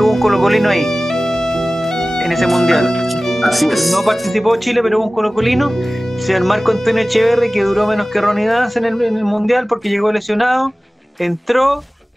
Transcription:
Already playing: B2 B4
0.35 E3 G4
0.71 B3 G4 D5
1.10 B3 E5
1.14 G4
1.54 E3 G4
1.91 B3 G4 F#5
2.34 B2 E5
2.79 F#3 F#4
3.24 A#3 F#4 D5
3.75 A#3 F#4 C#5
4.27 F#3 F#4
4.84 A#3 F#4
5.37 B1 B4
5.48 F#2
5.54 F#3
5.62 B3
5.69 D#4
5.75 F#4

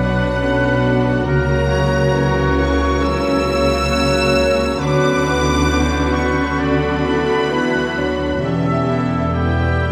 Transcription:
Already playing: B1 B2 F#3 B3 D4 F#4 B4 F#5 F#6
0.17 B4
0.37 C#4 F#4 A4
0.60 B4
0.81 B3 D4
1.03 F#3
1.24 C#2 C#3 F#3 A#3 F#4 A#4 A#5 F#6
1.47 C#4
1.69 F#3 A#4 C#5
1.92 F#4
2.12 E3 F#3 C#4 F#4 C#5 F#6
2.37 F#4
2.56 E3 A#4 C#6
2.80 C#4
3.01 C#3 F#3 A#3 C#4 F#4 C#5 E6
3.25 C#4
3.47 A#3 A#4
3.69 F#4
3.89 F#3 C#4 A#4 C#5 F#6
4.13 F#4
4.34 C#4 A#4
4.57 C#4
4.78 D2 D3 F#3 B3 F#4 B4 D6 F#6
4.82 F#4 B4
5.01 B3
5.24 E3 B4
5.47 F#4
5.68 B3 F#4 A4 B4 G6
5.92 F#4
6.14 C#6
6.38 B3
6.59 D3 B3 F#4 D5 B5 F#6
6.82 F#3
7.05 D3 E4 B4
7.50 E3 B3 D4 E4 F#4 B4
7.74 F#4
7.96 F#3 D4 B4
8.19 B3
8.41 E1 E2 E3 G3 B3 C#4 G4 A4 E5 E6
8.64 C#4
8.87 G3 E4 B4
9.10 G4
9.33 A3 B3 E4 G4 B4 C#5 G5 E6
9.58 G4
9.83 G3 B3 B4

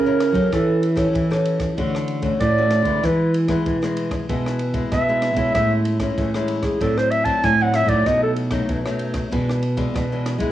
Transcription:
Already playing: C#3 A#4
0.06 C#4 E4 A#4
0.20 cross-stick, ride
0.32 F#3 C#4 G4 A4, kick, ride
0.52 E3 A4, kick, cross-stick, ride
0.83 ride
0.96 C#4 G4 A4, kick, cross-stick, ride
1.13 E3, kick, ride
1.30 C#4 G4 A4, cross-stick
1.45 ride
1.60 kick, cross-stick, ride
1.77 D3 A3 C#4 F#4, kick, ride
1.95 cross-stick
2.08 ride
2.22 A3 C#4 F#4, kick, ride
2.40 A2 D5, kick, cross-stick, ride
2.58 A3 C#4 F#4
2.71 cross-stick, ride
2.82 D3 G#3 B3 E4, kick, ride
3.03 E3 B4, kick, cross-stick, ride
3.34 ride
3.48 G#3 B3 E4, kick, cross-stick, ride
3.65 B2 E3, kick, ride
3.82 G#3 B3 E4, cross-stick
3.97 ride
4.11 kick, cross-stick, ride
4.29 B2 E3 G#3 B3 E4, kick, ride
4.46 cross-stick
4.59 ride
4.74 G#3 B3 E4, kick, ride
4.92 B2 E5, kick, cross-stick, ride
5.09 G#3 B3 E4
5.22 cross-stick, ride
5.34 B2 G#3 C#4 E4, kick, ride
5.55 A2 E5, kick, cross-stick, ride
5.85 ride
6.00 G#3 C#4 E4, kick, cross-stick, ride
6.18 A2 E3, kick, ride
6.35 G#3 C#4 E4, cross-stick
6.48 ride
6.63 G#4, kick, cross-stick, ride
6.80 A2 F#3 C4 D4 A4, kick, ride
6.98 C5, cross-stick
7.11 E5, ride
7.25 F#3 C4 D4 A5, kick, ride
7.43 A2 G#5, kick, cross-stick, ride
7.60 F#3 C4 D4 F#5
7.74 E5, cross-stick, ride
7.86 A2 F#3 A3 D#4 D5, kick, ride
8.06 B2 D#5, kick, cross-stick, ride
8.23 A4
8.36 ride
8.51 F#3 A3 D#4, kick, cross-stick, ride
8.69 F#2 B2, kick, ride
8.85 F#3 A3 D#4, cross-stick
8.99 ride
9.14 kick, cross-stick, ride
9.31 B2 E3 G#3 D4, kick, ride
9.49 cross-stick
9.62 ride
9.77 E3 G#3 D4, kick, ride
9.94 B2, kick, cross-stick, ride
10.12 E3 G#3 D4
10.26 cross-stick, ride
10.40 G#3 B3 E4, kick, ride

